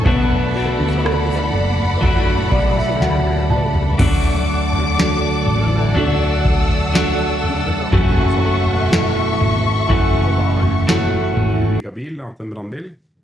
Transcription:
Already playing: string section A4
0.05 fingered electric bass B1, clean electric guitar B2 F#3 A3 D4 F#4, felt piano B3, string section D5 F#5 B5, kick, floor tom
0.54 clean electric guitar A3 D4 F#4, felt piano F#4
0.80 fingered electric bass D2
1.04 felt piano A4, cross-stick
1.53 fingered electric bass F#1, felt piano D5
1.78 floor tom
2.01 clean electric guitar F#3 A3 D4, felt piano F#4, kick, floor tom
2.06 clean electric guitar F#4
2.51 fingered electric bass B1, felt piano D5, kick
2.76 felt piano E5
3.00 fingered electric bass D2, felt piano F#4 F#5, snare
3.49 fingered electric bass C#2, felt piano D5 A5, mid tom
3.75 floor tom
3.98 fingered electric bass D2, clean electric guitar D3 F#3 A3 D4 F#4, felt piano D3, string section A4 D5 F#5 D6, kick, floor tom, crash
4.73 floor tom
4.97 felt piano D4 F#4 A4, snare
5.46 fingered electric bass A1, floor tom
5.95 fingered electric bass D2, clean electric guitar F#3 A3 D4 F#4, felt piano D4 F#4 A4, string section E6, floor tom
6.45 kick
6.69 floor tom
6.93 clean electric guitar F#3 A3 D4 F#4, felt piano D4 F#4 A4, snare
7.44 floor tom
7.68 floor tom
7.92 fingered electric bass F#1, clean electric guitar F#2 C#3 E3 A3 C#4 F#4, felt piano F#3, string section E5 C#6, kick, floor tom
8.41 clean electric guitar E3 A3 C#4 F#4
8.66 floor tom
8.91 felt piano E4 F#4 A4, snare
9.40 fingered electric bass G#1, floor tom
9.89 fingered electric bass F#1, clean electric guitar E3 A3 C#4 F#4, felt piano E4 F#4 A4, kick, floor tom
10.63 floor tom
10.87 clean electric guitar E3 A3 C#4 F#4, felt piano E4 F#4 A4, snare
11.37 fingered electric bass G#1, floor tom
11.62 floor tom

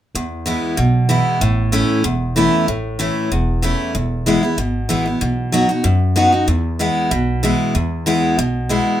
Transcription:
0.15 upright bass E2, steel-string acoustic guitar E2
0.46 steel-string acoustic guitar E3 G#3 B3 E4
0.77 upright bass B1, steel-string acoustic guitar B2
1.09 steel-string acoustic guitar E3 G#3 B3 E4
1.41 upright bass A1, steel-string acoustic guitar A2
1.72 steel-string acoustic guitar E3 A3 C#4 E4
2.04 upright bass E1, steel-string acoustic guitar E2
2.36 steel-string acoustic guitar E3 A3 C#4 E4
2.68 upright bass A1, steel-string acoustic guitar A2
2.99 steel-string acoustic guitar E3 A3 C#4 E4
3.32 upright bass E1, steel-string acoustic guitar E2
3.62 steel-string acoustic guitar E3 A3 C#4 E4
3.95 upright bass E1, steel-string acoustic guitar E2
4.26 steel-string acoustic guitar E3 G#3 B3 E4
4.43 steel-string acoustic guitar B3 E4
4.58 upright bass G#1, steel-string acoustic guitar B2
4.89 upright bass A1, steel-string acoustic guitar E3 G#3 B3 E4
5.06 steel-string acoustic guitar B3 E4
5.21 upright bass B1, steel-string acoustic guitar B2
5.52 steel-string acoustic guitar F#3 B3 D#4 F#4
5.69 steel-string acoustic guitar D#4 F#4
5.84 steel-string acoustic guitar F#2, upright bass F#2
6.16 steel-string acoustic guitar F#3 B3 D#4 F#4
6.32 steel-string acoustic guitar D#4 F#4
6.48 upright bass E2, steel-string acoustic guitar E2
6.79 steel-string acoustic guitar E3 G#3 B3 E4
7.11 upright bass B1, steel-string acoustic guitar B2
7.43 steel-string acoustic guitar E3 G#3 B3 E4
7.75 steel-string acoustic guitar E2, upright bass E2
8.06 steel-string acoustic guitar E3 G#3 B3 E4
8.38 upright bass B1, steel-string acoustic guitar B2
8.69 steel-string acoustic guitar E3 G#3 B3 E4

